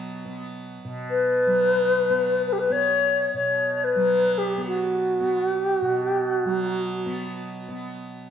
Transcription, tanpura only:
0, 0, Header, 1, 2, 480
1, 0, Start_track
1, 0, Tempo, 500000
1, 7970, End_track
2, 0, Start_track
2, 0, Title_t, "Tanpura"
2, 0, Program_c, 0, 104
2, 0, Note_on_c, 0, 47, 56
2, 0, Note_on_c, 0, 54, 55
2, 0, Note_on_c, 0, 59, 49
2, 241, Note_off_c, 0, 59, 0
2, 241, Note_on_c, 0, 59, 52
2, 809, Note_off_c, 0, 47, 0
2, 813, Note_on_c, 0, 47, 54
2, 1402, Note_off_c, 0, 54, 0
2, 1405, Note_on_c, 0, 54, 46
2, 2013, Note_off_c, 0, 59, 0
2, 2013, Note_on_c, 0, 59, 50
2, 2588, Note_off_c, 0, 59, 0
2, 2588, Note_on_c, 0, 59, 59
2, 3202, Note_off_c, 0, 47, 0
2, 3206, Note_on_c, 0, 47, 45
2, 3793, Note_off_c, 0, 54, 0
2, 3796, Note_on_c, 0, 54, 53
2, 4393, Note_off_c, 0, 59, 0
2, 4393, Note_on_c, 0, 59, 48
2, 4997, Note_off_c, 0, 59, 0
2, 4997, Note_on_c, 0, 59, 50
2, 5580, Note_off_c, 0, 47, 0
2, 5584, Note_on_c, 0, 47, 48
2, 6190, Note_off_c, 0, 54, 0
2, 6194, Note_on_c, 0, 54, 53
2, 6777, Note_off_c, 0, 59, 0
2, 6777, Note_on_c, 0, 59, 60
2, 7375, Note_off_c, 0, 59, 0
2, 7375, Note_on_c, 0, 59, 48
2, 7970, Note_off_c, 0, 47, 0
2, 7970, Note_off_c, 0, 54, 0
2, 7970, Note_off_c, 0, 59, 0
2, 7970, End_track
0, 0, End_of_file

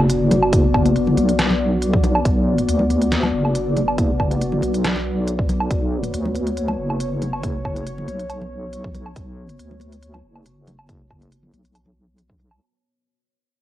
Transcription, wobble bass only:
0, 0, Header, 1, 2, 480
1, 0, Start_track
1, 0, Key_signature, 2, "minor"
1, 0, Tempo, 431655
1, 586, Time_signature, 4, 2, 24, 8
1, 15138, End_track
2, 0, Start_track
2, 0, Title_t, "Wobble bass"
2, 0, Program_c, 0, 39
2, 0, Note_on_c, 0, 30, 95
2, 1289, Note_off_c, 0, 30, 0
2, 1307, Note_on_c, 0, 35, 93
2, 2488, Note_off_c, 0, 35, 0
2, 2506, Note_on_c, 0, 35, 97
2, 2968, Note_off_c, 0, 35, 0
2, 2987, Note_on_c, 0, 38, 93
2, 3688, Note_off_c, 0, 38, 0
2, 3706, Note_on_c, 0, 30, 92
2, 5128, Note_off_c, 0, 30, 0
2, 5146, Note_on_c, 0, 35, 93
2, 6328, Note_off_c, 0, 35, 0
2, 6347, Note_on_c, 0, 35, 95
2, 6808, Note_off_c, 0, 35, 0
2, 6827, Note_on_c, 0, 38, 91
2, 7528, Note_off_c, 0, 38, 0
2, 7546, Note_on_c, 0, 30, 91
2, 8968, Note_off_c, 0, 30, 0
2, 8987, Note_on_c, 0, 35, 93
2, 10169, Note_off_c, 0, 35, 0
2, 10187, Note_on_c, 0, 35, 96
2, 10649, Note_off_c, 0, 35, 0
2, 10669, Note_on_c, 0, 38, 93
2, 11369, Note_off_c, 0, 38, 0
2, 11387, Note_on_c, 0, 30, 90
2, 12808, Note_off_c, 0, 30, 0
2, 12827, Note_on_c, 0, 35, 91
2, 14008, Note_off_c, 0, 35, 0
2, 15138, End_track
0, 0, End_of_file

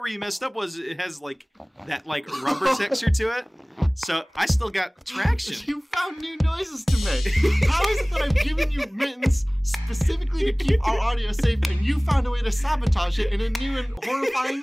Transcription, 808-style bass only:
0, 0, Header, 1, 2, 480
1, 0, Start_track
1, 0, Key_signature, 3, "minor"
1, 0, Tempo, 952381
1, 1546, Time_signature, 4, 2, 24, 8
1, 7042, End_track
2, 0, Start_track
2, 0, Title_t, "808-style bass"
2, 0, Program_c, 0, 38
2, 3467, Note_on_c, 0, 30, 108
2, 3697, Note_off_c, 0, 30, 0
2, 3708, Note_on_c, 0, 37, 96
2, 3841, Note_off_c, 0, 37, 0
2, 3845, Note_on_c, 0, 30, 90
2, 4172, Note_off_c, 0, 30, 0
2, 4186, Note_on_c, 0, 30, 99
2, 4416, Note_off_c, 0, 30, 0
2, 4669, Note_on_c, 0, 30, 105
2, 4905, Note_on_c, 0, 33, 100
2, 4912, Note_off_c, 0, 30, 0
2, 5038, Note_off_c, 0, 33, 0
2, 5046, Note_on_c, 0, 30, 98
2, 5373, Note_off_c, 0, 30, 0
2, 5386, Note_on_c, 0, 30, 101
2, 5625, Note_on_c, 0, 28, 94
2, 5633, Note_off_c, 0, 30, 0
2, 5758, Note_off_c, 0, 28, 0
2, 5764, Note_on_c, 0, 37, 97
2, 6091, Note_off_c, 0, 37, 0
2, 6105, Note_on_c, 0, 30, 99
2, 6469, Note_off_c, 0, 30, 0
2, 6486, Note_on_c, 0, 30, 95
2, 7042, Note_off_c, 0, 30, 0
2, 7042, End_track
0, 0, End_of_file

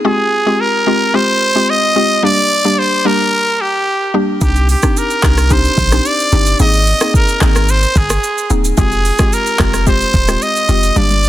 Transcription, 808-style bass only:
0, 0, Header, 1, 2, 480
1, 0, Start_track
1, 0, Tempo, 545455
1, 45, Time_signature, 4, 2, 24, 8
1, 9931, End_track
2, 0, Start_track
2, 0, Title_t, "808-style bass"
2, 0, Program_c, 0, 38
2, 3885, Note_on_c, 0, 36, 111
2, 4182, Note_off_c, 0, 36, 0
2, 4606, Note_on_c, 0, 36, 90
2, 4996, Note_off_c, 0, 36, 0
2, 5083, Note_on_c, 0, 34, 96
2, 5279, Note_off_c, 0, 34, 0
2, 5565, Note_on_c, 0, 31, 93
2, 5760, Note_off_c, 0, 31, 0
2, 5805, Note_on_c, 0, 32, 117
2, 6102, Note_off_c, 0, 32, 0
2, 6524, Note_on_c, 0, 32, 94
2, 6915, Note_off_c, 0, 32, 0
2, 7002, Note_on_c, 0, 31, 95
2, 7198, Note_off_c, 0, 31, 0
2, 7484, Note_on_c, 0, 27, 92
2, 7679, Note_off_c, 0, 27, 0
2, 7724, Note_on_c, 0, 29, 112
2, 8021, Note_off_c, 0, 29, 0
2, 8445, Note_on_c, 0, 29, 98
2, 8836, Note_off_c, 0, 29, 0
2, 8922, Note_on_c, 0, 27, 99
2, 9118, Note_off_c, 0, 27, 0
2, 9405, Note_on_c, 0, 29, 94
2, 9600, Note_off_c, 0, 29, 0
2, 9645, Note_on_c, 0, 31, 106
2, 9931, Note_off_c, 0, 31, 0
2, 9931, End_track
0, 0, End_of_file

